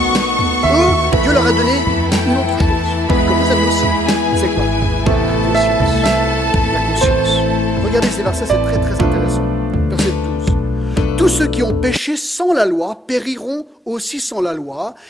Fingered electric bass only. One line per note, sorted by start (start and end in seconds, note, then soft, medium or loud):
0.00 0.60 B1 loud
0.64 1.09 D#2 loud
1.13 1.83 E2 loud
1.86 2.56 F2 medium
2.60 3.06 E2 loud
3.10 4.53 E2 loud
4.57 5.03 G#1 medium
5.06 5.76 A1 loud
5.80 6.50 C2 medium
6.54 7.00 A1 medium
7.04 8.47 A1 loud
8.51 8.96 A1 loud
9.00 9.70 B1 loud
9.74 10.44 D2 medium
10.47 10.93 B1 loud
10.97 11.98 B1 loud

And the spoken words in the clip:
Eux, Dieu leur a donné une autre chose, que vous avez aussi. C'est quoi? La conscience. La conscience. Regardez ces versets, c'est très très intéressant. Verset 12. Tous ceux qui ont péché sans la loi périront aussi sans la loi,